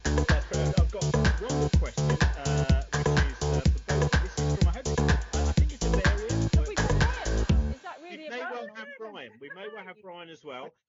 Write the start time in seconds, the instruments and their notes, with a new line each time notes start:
0.05 analog synth bass D2, clap, open hi-hat, ride, cabasa
0.18 cross-stick, closed hi-hat, cabasa
0.29 kick, clap, closed hi-hat, ride, cabasa
0.42 closed hi-hat
0.53 analog synth bass D2, open hi-hat, ride, cabasa
0.66 closed hi-hat, cabasa
0.77 kick, closed hi-hat, ride, cabasa
0.90 closed hi-hat
1.01 analog synth bass D2, open hi-hat, ride, cabasa
1.14 analog synth bass D2, cross-stick, closed hi-hat, cabasa
1.25 kick, clap, closed hi-hat, ride, cabasa
1.38 closed hi-hat
1.49 analog synth bass D2, open hi-hat, ride, cabasa
1.62 closed hi-hat, cabasa
1.73 kick, closed hi-hat, ride, cabasa
1.86 open hi-hat
1.97 analog synth bass D2, open hi-hat, ride, cabasa
2.10 cross-stick, closed hi-hat, cabasa
2.21 kick, clap, closed hi-hat, ride, cabasa
2.34 closed hi-hat
2.45 analog synth bass D2, open hi-hat, ride, cabasa
2.58 closed hi-hat, cabasa
2.69 kick, closed hi-hat, ride, cabasa
2.82 closed hi-hat
2.93 analog synth bass D2, clap, open hi-hat, ride, cabasa
3.06 analog synth bass D2, cross-stick, closed hi-hat, cabasa
3.17 kick, clap, closed hi-hat, ride, cabasa
3.30 closed hi-hat
3.41 analog synth bass D2, open hi-hat, ride, cabasa
3.54 closed hi-hat, cabasa
3.65 kick, closed hi-hat, ride, cabasa
3.78 closed hi-hat
3.89 analog synth bass D2, clap, open hi-hat, ride, cabasa
4.02 cross-stick, closed hi-hat, cabasa
4.13 kick, clap, closed hi-hat, ride, cabasa
4.26 closed hi-hat
4.37 analog synth bass D2, open hi-hat, ride, cabasa
4.50 closed hi-hat, cabasa
4.61 kick, closed hi-hat, ride, cabasa
4.74 closed hi-hat
4.85 analog synth bass D2, open hi-hat, ride, cabasa
4.98 analog synth bass D2, cross-stick, closed hi-hat, cabasa
5.09 kick, clap, closed hi-hat, ride, cabasa
5.22 closed hi-hat
5.33 analog synth bass D2, open hi-hat, ride, cabasa
5.46 closed hi-hat, cabasa
5.57 kick, closed hi-hat, ride, cabasa
5.69 open hi-hat
5.81 analog synth bass A1, open hi-hat, ride, cabasa
5.94 cross-stick, closed hi-hat, cabasa
6.05 kick, clap, closed hi-hat, ride, cabasa
6.18 closed hi-hat, cabasa
6.29 analog synth bass A1, open hi-hat, ride, cabasa
6.42 closed hi-hat, cabasa
6.53 kick, closed hi-hat, ride, cabasa
6.66 closed hi-hat, cabasa
6.77 analog synth bass A1, clap, open hi-hat, ride, cabasa
6.90 analog synth bass G1, cross-stick, closed hi-hat, cabasa
7.01 kick, clap, closed hi-hat, cabasa
7.14 closed hi-hat, cabasa
7.25 analog synth bass A1, open hi-hat, ride, cabasa
7.38 closed hi-hat, cabasa
7.49 analog synth bass D2, kick